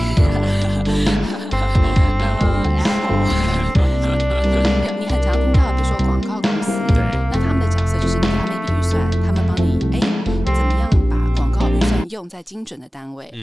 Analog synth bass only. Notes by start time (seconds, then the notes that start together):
Already playing: A#1
0.17 G1
1.52 G1
2.41 G1
2.65 D2
3.10 G1
3.31 D1
3.75 C2
5.10 C2
5.99 C2
6.89 A#1
7.13 C2
7.34 F1
8.68 F1
9.58 F1
9.81 C2
10.26 F1
10.47 C2
10.92 A#1